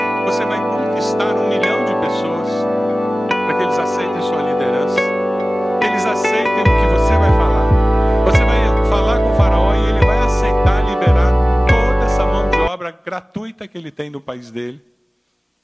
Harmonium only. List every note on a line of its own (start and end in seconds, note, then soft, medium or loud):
0.00 3.27 A2 medium
0.00 6.62 G3 medium
0.00 6.62 B3 medium
0.00 3.27 D4 medium
0.00 6.62 A4 medium
3.31 6.63 G2 medium
3.31 6.63 F#4 medium
6.66 9.98 A3 medium
6.66 9.98 D4 medium
6.66 9.98 E4 medium
6.66 9.98 G4 medium
6.66 12.68 B4 medium
10.02 12.68 G3 medium
10.02 12.68 D4 medium
10.02 12.68 F#4 medium
10.02 12.68 A4 medium